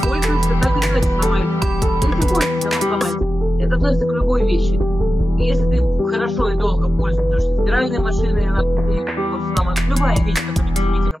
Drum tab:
HH |x-----x-----x-----x-----x-----x-----x-----------|x-----x-----x-----x-x-x-x-----x-----x-----o-----|x-----x-----x-----x-----x-----x-----x-----------|x-----x-----x-----x-----x-----x-----x-----------|
CP |------x-----------------x-----------------------|------------------------x--------x--------------|------------------------------------------------|------------------------------------------------|
SD |------------------------------------------------|---------------r--------------------------r-----|------------------------------------------------|------------------------------------------------|
BD |o-----------------o-----------o-----------------|o-----o-----o-----o-----------------------------|------------------------------------------------|------------------------------------------------|

HH |x-----x-----x-----x-----x-----x-----x-----------|x-----x-----x-----x-x-x-------x-----------------|x-----x-----x-----x-----x-----x-----x-----------|
CP |------x-----------------x-----------------------|------------------------x--------x--------------|------x-----------------x-----------------------|
SD |------------------------------------------------|------------------------------------------------|------------------------------------------------|
BD |------------------------------------------------|------------------------------------------------|o-----------------o-----------o-----------------|